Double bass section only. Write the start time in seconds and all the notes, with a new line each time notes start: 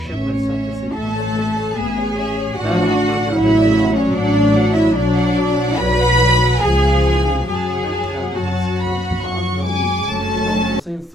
0.10 A1
0.97 A1
1.78 A1
2.57 A1
3.36 A1
4.15 A1
4.94 B1
5.78 B1
6.61 C#2
7.48 F#2
8.36 F#2
9.24 F#2
10.09 F#1